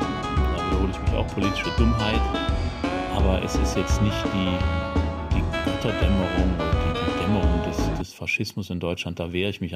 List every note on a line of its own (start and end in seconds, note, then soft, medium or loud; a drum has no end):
0.01 0.18 G#1 medium
0.01 0.20 E2 medium
0.01 0.23 E2 medium
0.01 0.23 B2 medium
0.01 0.20 C#3 loud
0.01 0.23 E3 medium
0.01 0.23 G#3 medium
0.01 0.22 D4 medium
0.01 0.22 E4 medium
0.01 0.23 F#4 loud
0.01 0.15 B4 medium
0.01 0.15 E5 medium
0.01 0.15 F#5 medium
0.01 snare loud
0.01 closed hi-hat medium
0.22 0.34 B1 medium
0.22 0.35 E2 medium
0.22 0.35 C#3 medium
0.22 0.35 E3 soft
0.22 0.36 G#3 medium
0.22 0.37 D4 medium
0.22 0.37 E4 medium
0.22 0.39 G#4 loud
0.22 0.31 B4 medium
0.22 0.31 E5 medium
0.22 0.31 B5 medium
0.22 closed hi-hat medium
0.36 0.53 B1 loud
0.36 0.56 E2 medium
0.36 0.56 D3 loud
0.36 0.58 E3 medium
0.36 0.58 G#3 medium
0.36 0.57 D4 medium
0.36 0.56 E4 medium
0.36 0.57 F#4 medium
0.36 0.50 B4 medium
0.36 0.50 E5 medium
0.36 0.50 F#5 medium
0.36 kick loud
0.36 closed hi-hat medium
0.57 0.70 E2 medium
0.57 0.71 D3 medium
0.57 0.71 E3 soft
0.57 0.72 G#3 soft
0.57 0.72 D4 soft
0.57 0.72 E4 soft
0.57 0.72 G#4 loud
0.57 0.66 B4 medium
0.57 0.66 E5 medium
0.57 0.66 G#5 loud
0.57 muted upright bass stroke medium
0.57 closed hi-hat medium
0.72 0.88 B1 loud
0.72 0.91 E2 medium
0.72 0.93 E2 medium
0.72 0.94 B2 medium
0.72 0.91 C#3 loud
0.72 0.94 E3 medium
0.72 0.93 G#3 medium
0.72 0.92 D4 medium
0.72 0.91 E4 medium
0.72 0.85 B4 loud
0.72 0.85 E5 medium
0.72 0.85 G#5 loud
0.72 snare loud
0.72 closed hi-hat medium
0.92 1.06 E2 medium
0.92 1.06 C#3 medium
0.92 1.06 E3 soft
0.92 1.06 G#3 medium
0.92 1.06 D4 medium
0.92 1.06 E4 medium
0.92 1.02 B4 loud
0.92 1.02 E5 medium
0.92 1.02 G#5 loud
0.92 muted upright bass stroke medium
0.92 closed hi-hat medium
1.06 1.24 E1 loud
1.06 1.28 E2 medium
1.06 1.26 E2 medium
1.06 1.28 B2 medium
1.06 1.27 B2 loud
1.06 1.29 E3 loud
1.06 1.29 G#3 medium
1.06 1.28 D4 loud
1.06 1.27 E4 medium
1.06 1.20 B4 loud
1.06 1.20 E5 loud
1.06 1.21 G#5 loud
1.06 kick loud
1.06 closed hi-hat medium
1.28 1.41 E2 medium
1.28 1.42 B2 medium
1.28 1.43 E3 soft
1.28 1.43 G#3 medium
1.28 1.43 D4 medium
1.28 1.43 E4 medium
1.28 1.37 B4 medium
1.28 1.37 E5 medium
1.28 1.37 G#5 medium
1.28 muted upright bass stroke medium
1.28 closed hi-hat medium
1.42 1.59 G#1 medium
1.42 1.62 E2 medium
1.42 1.64 E2 medium
1.42 1.64 B2 medium
1.42 1.62 C#3 medium
1.42 1.65 E3 medium
1.42 1.65 G#3 medium
1.42 1.64 D4 medium
1.42 1.62 E4 medium
1.42 1.63 D5 loud
1.42 1.56 G#5 medium
1.42 snare loud
1.42 closed hi-hat medium
1.64 1.75 B1 medium
1.64 1.77 E2 medium
1.64 1.77 C#3 medium
1.64 1.76 E3 soft
1.64 1.77 G#3 soft
1.64 1.78 D4 soft
1.64 1.78 E4 medium
1.64 1.80 B4 medium
1.64 1.73 E5 medium
1.64 closed hi-hat medium
1.77 1.95 B1 loud
1.77 1.97 E2 medium
1.77 1.98 D3 medium
1.77 1.99 E3 medium
1.77 1.99 G#3 medium
1.77 1.98 D4 medium
1.77 1.98 E4 medium
1.77 1.91 B4 medium
1.77 1.99 D5 medium
1.77 1.91 E5 medium
1.77 1.91 G#5 medium
1.77 kick loud
1.77 closed hi-hat medium
1.99 2.12 E2 medium
1.99 2.12 D3 medium
1.99 2.13 E3 soft
1.99 2.13 G#3 soft
1.99 2.14 D4 soft
1.99 2.13 E4 medium
1.99 2.12 B4 medium
1.99 2.08 B4 medium
1.99 2.08 E5 medium
1.99 2.08 G#5 loud
1.99 muted upright bass stroke medium
1.99 closed hi-hat medium
2.13 2.30 B1 medium
2.13 2.32 E2 medium
2.13 2.35 E2 medium
2.13 2.35 B2 medium
2.13 2.33 C#3 medium
2.13 2.35 E3 medium
2.13 2.35 G#3 medium
2.13 2.34 D4 medium
2.13 2.33 E4 medium
2.13 2.33 G4 loud
2.13 2.27 B4 medium
2.13 2.27 E5 medium
2.13 2.27 G#5 loud
2.13 snare medium
2.34 2.47 E2 medium
2.34 2.48 C#3 medium
2.34 2.47 E3 soft
2.34 2.47 G#3 soft
2.34 2.48 D4 soft
2.34 2.48 E4 medium
2.34 2.48 E4 loud
2.34 2.43 B4 medium
2.34 2.44 G#5 medium
2.34 muted upright bass stroke medium
2.34 snare medium
2.47 2.65 E1 loud
2.47 2.69 E2 medium
2.47 2.68 E2 medium
2.47 2.70 B2 medium
2.47 2.69 B2 medium
2.47 2.70 E3 medium
2.47 2.69 G#3 medium
2.47 2.69 D4 medium
2.47 2.68 E4 medium
2.47 2.62 B4 medium
2.47 2.62 E5 medium
2.47 2.62 G#5 loud
2.47 kick loud
2.47 crash loud
2.69 2.83 E2 medium
2.69 2.83 B2 medium
2.69 2.83 E3 soft
2.69 2.83 G#3 medium
2.69 2.84 D4 medium
2.69 2.84 E4 medium
2.69 2.79 B4 medium
2.69 2.79 E5 medium
2.69 2.79 G#5 loud
2.69 muted upright bass stroke medium
2.83 3.01 G#1 medium
2.83 3.05 E2 medium
2.83 3.03 E2 medium
2.83 3.05 B2 medium
2.83 3.04 C#3 medium
2.83 3.05 E3 medium
2.83 3.18 F#3 loud
2.83 3.05 G#3 medium
2.83 3.05 D4 medium
2.83 3.04 E4 medium
2.83 2.97 E5 medium
2.83 2.97 G#5 medium
2.83 snare loud
2.83 open hi-hat soft
3.05 3.16 B1 medium
3.05 3.18 E2 medium
3.05 3.19 C#3 medium
3.05 3.17 E3 soft
3.05 3.18 G#3 soft
3.05 3.19 D4 soft
3.05 3.19 E4 medium
3.05 3.14 B4 medium
3.05 3.14 E5 medium
3.05 3.14 F#5 medium
3.18 3.36 B1 loud
3.18 3.38 E2 medium
3.18 3.39 D3 medium
3.18 3.40 E3 medium
3.18 3.42 G#3 medium
3.18 3.41 G#3 medium
3.18 3.40 D4 medium
3.18 3.39 E4 medium
3.18 3.32 B4 medium
3.18 3.33 G#5 medium
3.18 kick loud
3.18 open hi-hat soft
3.40 3.53 E2 medium
3.40 3.54 D3 medium
3.40 3.54 E3 soft
3.40 3.54 G#3 soft
3.40 3.74 B3 medium
3.40 3.55 D4 soft
3.40 3.55 E4 soft
3.40 3.49 B4 medium
3.40 3.49 E5 medium
3.40 3.49 G#5 loud
3.40 muted upright bass stroke medium
3.54 3.71 B1 loud
3.54 3.76 E2 medium
3.54 3.74 E2 medium
3.54 3.76 B2 medium
3.54 3.74 C#3 loud
3.54 3.76 E3 medium
3.54 3.76 G#3 medium
3.54 3.76 D4 medium
3.54 3.75 E4 medium
3.54 3.67 B4 medium
3.54 3.67 E5 medium
3.54 3.68 G#5 loud
3.54 snare loud
3.54 open hi-hat medium
3.75 3.89 E2 medium
3.75 3.89 C#3 medium
3.75 3.89 E3 soft
3.75 3.90 G#3 medium
3.75 4.12 C#4 medium
3.75 3.91 D4 soft
3.75 3.90 E4 medium
3.75 3.85 B4 medium
3.75 3.85 E5 medium
3.75 muted upright bass stroke medium
3.89 4.06 A1 loud
3.89 4.09 A2 medium
3.89 4.11 A2 medium
3.89 4.09 E3 loud
3.89 4.11 E3 medium
3.89 4.12 G3 medium
3.89 4.11 C#4 medium
3.89 4.10 E4 medium
3.89 4.03 C#5 medium
3.89 4.03 E5 medium
3.89 4.03 A5 loud
3.89 kick loud
3.89 open hi-hat medium
4.10 4.24 A2 medium
4.10 4.24 E3 medium
4.10 4.25 G3 soft
4.10 4.25 C#4 soft
4.10 4.26 E4 medium
4.10 4.25 E4 medium
4.10 4.20 C#5 medium
4.10 4.20 E5 medium
4.10 4.20 A5 medium
4.10 muted upright bass stroke medium
4.25 4.42 C#2 medium
4.25 4.44 A2 medium
4.25 4.46 A2 medium
4.25 4.47 E3 medium
4.25 4.45 F#3 loud
4.25 4.47 G3 medium
4.25 4.45 C#4 loud
4.25 4.46 C#4 loud
4.25 4.45 E4 medium
4.25 4.39 C#5 medium
4.25 4.38 E5 medium
4.25 4.39 B5 medium
4.25 snare loud
4.25 open hi-hat medium
4.46 4.58 E2 medium
4.46 4.59 A2 medium
4.46 4.60 F#3 medium
4.46 4.59 G3 soft
4.46 5.15 C#4 loud
4.46 4.60 C#4 soft
4.46 4.60 E4 medium
4.46 4.56 C#5 medium
4.46 4.56 E5 medium
4.46 4.56 A5 medium
4.60 4.77 E2 loud
4.60 4.80 A2 medium
4.60 4.82 G3 medium
4.60 4.80 G3 loud
4.60 4.82 C#4 medium
4.60 4.80 E4 medium
4.60 4.74 E5 medium
4.60 4.74 A5 medium
4.60 kick loud
4.60 open hi-hat medium
4.81 4.95 A2 medium
4.81 4.95 G3 medium
4.81 4.95 G3 soft
4.81 4.95 C#4 soft
4.81 4.96 E4 medium
4.81 4.91 C#5 medium
4.81 4.90 E5 medium
4.81 4.91 A5 loud
4.81 muted upright bass stroke medium
4.95 5.12 D#2 loud
4.95 5.17 A2 medium
4.95 5.15 A2 medium
4.95 5.17 E3 loud
4.95 5.16 F#3 medium
4.95 5.18 G3 medium
4.95 5.17 C#4 loud
4.95 5.16 E4 medium
4.95 5.09 C#5 loud
4.95 5.09 E5 loud
4.95 5.09 A5 loud
4.95 snare loud
4.95 open hi-hat medium
5.17 5.30 A2 medium
5.17 5.30 F#3 medium
5.17 5.31 G3 medium
5.17 5.31 C#4 medium
5.17 5.31 E4 medium
5.17 5.26 C#5 medium
5.17 5.26 E5 medium
5.17 5.26 A5 loud
5.17 muted upright bass stroke medium
5.30 5.48 E1 loud
5.30 5.52 E2 medium
5.30 5.51 E2 medium
5.30 5.52 B2 medium
5.30 5.51 B2 loud
5.30 5.53 E3 medium
5.30 5.52 G#3 medium
5.30 5.51 D4 loud
5.30 5.50 E4 medium
5.30 5.44 B4 loud
5.30 5.44 E5 loud
5.30 5.44 G#5 loud
5.30 kick loud
5.30 open hi-hat medium
5.51 5.65 E2 medium
5.51 5.66 B2 medium
5.51 5.65 E3 soft
5.51 5.66 G#3 medium
5.51 5.66 D4 soft
5.51 5.66 E4 medium
5.51 5.66 E4 loud
5.51 5.61 B4 medium
5.51 5.62 E5 medium
5.51 5.62 G#5 medium
5.51 muted upright bass stroke medium
5.66 5.83 G#1 medium
5.66 5.86 E2 medium
5.66 5.88 E2 medium
5.66 5.88 B2 medium
5.66 5.86 C#3 loud
5.66 5.88 E3 medium
5.66 5.88 G#3 medium
5.66 5.87 C#4 loud
5.66 5.86 D4 medium
5.66 5.86 E4 medium
5.66 5.80 B4 medium
5.66 5.80 E5 medium
5.66 snare loud
5.66 open hi-hat medium
5.87 5.99 B1 medium
5.87 6.01 E2 medium
5.87 6.01 C#3 medium
5.87 6.00 E3 soft
5.87 6.00 G#3 medium
5.87 6.02 D4 medium
5.87 6.02 E4 medium
5.87 6.03 E4 loud
5.87 5.97 B4 medium
5.87 5.97 E5 medium
5.87 5.97 G#5 medium
6.01 6.19 B1 medium
6.01 6.21 E2 medium
6.01 6.22 D3 loud
6.01 6.23 E3 medium
6.01 6.23 G#3 medium
6.01 6.25 C#4 medium
6.01 6.22 D4 medium
6.01 6.21 E4 medium
6.01 6.15 B4 medium
6.01 6.15 E5 medium
6.01 6.15 G#5 medium
6.01 kick loud
6.01 open hi-hat medium
6.22 6.36 E2 medium
6.22 6.37 D3 medium
6.22 6.36 E3 soft
6.22 6.36 G#3 soft
6.22 6.36 D4 soft
6.22 6.37 E4 medium
6.22 6.37 E4 loud
6.22 6.32 B4 medium
6.22 6.32 E5 medium
6.22 6.32 G#5 loud
6.22 muted upright bass stroke medium
6.36 6.54 B1 medium
6.36 6.58 E2 medium
6.36 6.57 E2 medium
6.36 6.59 B2 medium
6.36 6.57 C#3 loud
6.36 6.58 E3 medium
6.36 6.58 G#3 medium
6.36 6.57 D4 medium
6.36 6.56 E4 medium
6.36 6.51 B4 medium
6.36 6.51 E5 medium
6.36 6.51 G#5 loud
6.36 snare loud
6.36 open hi-hat soft
6.57 6.71 E2 medium
6.57 6.72 C#3 medium
6.57 6.71 E3 soft
6.57 6.72 G#3 soft
6.57 6.72 D4 medium
6.57 6.75 D4 medium
6.57 6.72 E4 medium
6.57 6.67 B4 medium
6.57 6.67 E5 medium
6.57 6.68 G#5 medium
6.57 muted upright bass stroke medium
6.72 6.89 E1 loud
6.72 6.94 E2 medium
6.72 6.92 E2 medium
6.72 6.94 B2 medium
6.72 6.92 B2 loud
6.72 6.94 E3 medium
6.72 6.94 G#3 medium
6.72 6.93 B3 loud
6.72 6.93 D4 medium
6.72 6.93 E4 medium
6.72 6.86 B4 medium
6.72 6.86 E5 medium
6.72 6.86 G#5 loud
6.72 kick loud
6.72 open hi-hat medium
6.93 7.06 E2 medium
6.93 7.07 B2 medium
6.93 7.07 E3 soft
6.93 7.07 G#3 medium
6.93 7.30 B3 loud
6.93 7.08 D4 medium
6.93 7.08 E4 medium
6.93 7.02 B4 medium
6.93 7.02 E5 medium
6.93 7.03 G#5 medium
6.93 muted upright bass stroke medium
7.07 7.24 G#1 medium
7.07 7.29 E2 medium
7.07 7.27 E2 medium
7.07 7.29 B2 medium
7.07 7.27 C#3 medium
7.07 7.29 E3 medium
7.07 7.29 G#3 medium
7.07 7.28 D4 medium
7.07 7.28 E4 medium
7.07 7.21 B4 medium
7.07 7.21 G#5 medium
7.07 snare loud
7.07 open hi-hat medium
7.29 7.40 B1 medium
7.29 7.41 E2 medium
7.29 7.42 C#3 medium
7.29 7.42 E3 soft
7.29 7.98 G#3 loud
7.29 7.43 G#3 soft
7.29 7.44 D4 soft
7.29 7.43 E4 medium
7.29 7.38 B4 medium
7.29 7.38 E5 medium
7.29 7.38 G#5 medium
7.42 7.60 B1 medium
7.42 7.62 E2 medium
7.42 7.62 D3 loud
7.42 7.64 E3 medium
7.42 7.65 G#3 medium
7.42 7.64 D4 medium
7.42 7.63 E4 medium
7.42 7.56 B4 medium
7.42 7.56 E5 medium
7.42 7.56 G#5 medium
7.42 kick loud
7.42 open hi-hat soft
7.64 7.77 E2 medium
7.64 7.77 D3 medium
7.64 7.77 E3 soft
7.64 7.77 G#3 soft
7.64 7.78 D4 medium
7.64 7.78 E4 medium
7.64 7.73 B4 loud
7.64 7.73 E5 medium
7.64 7.73 G#5 loud
7.64 muted upright bass stroke medium
7.78 7.95 G#1 medium
7.78 7.99 E2 medium
7.78 7.97 E2 medium
7.78 8.00 B2 medium
7.78 7.98 C#3 medium
7.78 8.00 E3 medium
7.78 8.00 G#3 medium
7.78 7.99 D4 loud
7.78 7.98 E4 loud
7.78 7.91 B4 loud
7.78 7.91 E5 loud
7.78 7.91 G#5 loud
7.78 snare loud
7.78 open hi-hat medium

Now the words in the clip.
da wiederhole ich mich auch, politische Dummheit. Aber es ist jetzt nicht die, die Götterdämmerung oder die, die Dämmerung des, des Faschismus in Deutschland, da wehre ich mich